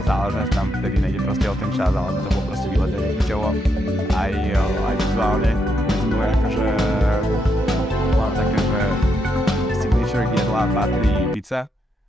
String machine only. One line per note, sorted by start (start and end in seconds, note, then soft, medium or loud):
0.00 0.95 F#3 medium
0.00 0.95 B3 medium
0.00 0.95 D#4 medium
0.00 0.93 B4 medium
0.96 2.74 G3 medium
0.96 2.74 C4 medium
0.96 4.51 D4 medium
0.96 2.74 C5 medium
2.76 4.53 F#3 medium
2.76 4.53 A3 medium
2.76 4.53 A4 medium
4.55 6.10 D3 medium
4.55 6.10 G3 medium
4.55 7.87 B4 medium
4.55 6.10 F#5 medium
6.11 9.88 C3 medium
6.11 9.88 A3 medium
6.11 7.89 E4 medium
7.90 9.90 F#3 medium
7.90 9.90 F#4 medium
9.92 11.34 D3 medium
9.92 11.34 F#3 medium
9.92 11.34 B3 medium
9.92 11.34 F#4 medium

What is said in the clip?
záležať, tam vtedy nejde proste o ten čas, ale by to bolo proste vyletené chuťovo, aj, aj vizuálne. Medzi moje akože plána také, že signature jedla patrí pizza,